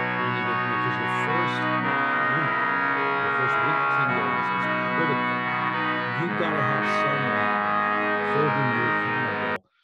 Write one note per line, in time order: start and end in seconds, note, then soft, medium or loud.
0.00 1.79 B1 medium
0.00 1.79 B2 medium
0.00 0.15 F#3 soft
0.00 1.24 C#5 medium
0.18 0.42 F#4 soft
0.45 0.94 D#4 soft
1.00 1.25 F#3 soft
1.28 1.53 F#4 soft
1.28 1.75 B4 medium
1.55 1.79 D#4 soft
1.83 4.04 C#2 medium
1.83 4.03 C#3 medium
1.83 2.92 A#4 medium
2.11 2.36 A#3 soft
2.39 2.64 E4 soft
2.67 3.18 C#4 soft
2.95 4.04 G#4 medium
3.23 3.49 A#3 soft
3.51 3.77 E4 soft
3.80 4.03 C#4 soft
4.08 6.22 B1 medium
4.08 6.22 B2 medium
4.08 5.68 F#4 medium
4.36 4.60 B3 soft
4.62 4.87 D#4 soft
4.90 5.39 B3 soft
5.44 5.69 D#3 soft
5.72 5.97 D#4 soft
5.72 6.19 B4 medium
5.99 6.22 B3 soft
6.26 9.56 G#1 medium
6.26 9.56 G#2 medium
6.53 6.78 D#3 soft
6.81 7.06 D#4 soft
6.81 7.27 F#4 medium
7.08 7.56 B3 medium
7.35 8.41 G#4 medium
7.63 7.87 D#3 soft
7.90 8.14 D#4 medium
8.18 8.42 B3 medium
8.45 8.70 G#3 soft
8.45 9.56 A#4 loud
8.72 8.97 D#3 soft
9.00 9.24 D#4 medium
9.27 9.56 B3 soft